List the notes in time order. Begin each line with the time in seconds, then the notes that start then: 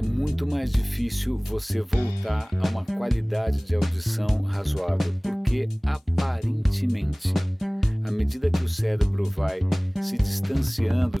Already playing: G1
0.03 closed hi-hat
0.27 E2, closed hi-hat
0.50 closed hi-hat
0.63 G1
0.74 G1, kick, closed hi-hat
0.98 closed hi-hat
1.11 G1
1.22 closed hi-hat
1.46 closed hi-hat
1.69 G2, closed hi-hat
1.93 G2, kick, crash
2.17 closed hi-hat
2.29 D2
2.40 closed hi-hat
2.52 F#2
2.64 snare, closed hi-hat
2.88 G3, closed hi-hat
3.11 A2, kick, closed hi-hat
3.34 closed hi-hat
3.47 C#2
3.58 closed hi-hat
3.69 E2
3.82 snare, closed hi-hat
4.05 A2, closed hi-hat
4.29 G2, kick, closed hi-hat
4.53 snare, closed hi-hat
4.65 D2
4.77 snare, closed hi-hat
4.88 F#2
5.00 snare, closed hi-hat
5.24 G3, closed hi-hat
5.47 A2, kick, closed hi-hat
5.70 closed hi-hat
5.83 C#2
5.95 closed hi-hat
6.07 E2
6.18 snare, closed hi-hat
6.42 A2, closed hi-hat
6.65 G2, kick, closed hi-hat
6.90 closed hi-hat
7.01 D2
7.13 snare, closed hi-hat
7.25 F#2
7.36 snare, closed hi-hat
7.60 G3, closed hi-hat
7.83 A2, kick, closed hi-hat
8.07 closed hi-hat
8.19 C#2
8.31 closed hi-hat
8.43 E2
8.54 snare, closed hi-hat
8.78 A2, closed hi-hat
9.01 G2, kick, closed hi-hat
9.25 closed hi-hat
9.37 D2
9.48 snare, closed hi-hat
9.61 F#2
9.72 snare, closed hi-hat
9.96 G3, closed hi-hat
10.19 G2, kick, closed hi-hat
10.43 snare
10.55 D2, snare
10.67 high tom
10.78 F#2, high tom
10.90 mid tom
11.02 mid tom